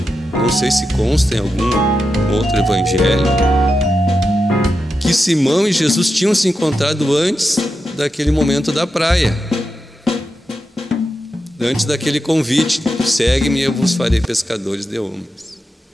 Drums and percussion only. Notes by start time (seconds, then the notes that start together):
0.07 ride
0.48 hi-hat pedal, ride
0.90 ride
1.17 kick
1.31 ride
1.45 snare
1.58 snare, ride
1.71 hi-hat pedal, ride
2.00 ride
2.14 ride
2.41 snare
2.56 ride
2.98 hi-hat pedal, ride
3.25 snare, ride
3.38 ride
3.81 ride
4.07 snare
4.22 ride
4.64 hi-hat pedal, ride
4.90 ride
5.05 snare
5.47 snare, hi-hat pedal
5.75 snare
5.89 high tom
6.31 snare
6.59 snare
6.72 floor tom, hi-hat pedal
7.01 snare
7.57 snare
7.85 snare
7.99 hi-hat pedal
8.27 kick
8.41 high tom
8.68 snare
9.10 kick
9.24 floor tom, hi-hat pedal
9.51 snare
10.07 snare
10.49 snare, hi-hat pedal
10.77 snare
10.91 high tom
11.33 mid tom
11.61 snare
11.74 floor tom, hi-hat pedal
12.02 snare
12.58 snare
12.86 snare
12.99 snare, hi-hat pedal
13.27 kick
13.41 high tom
13.68 high tom
13.82 mid tom
14.10 kick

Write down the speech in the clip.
não sei se consta em algum outro evangelho, que Simão e Jesus tinham se encontrado antes daquele momento da praia, antes daquele convite: segue-me e eu vos farei pescadores de homens.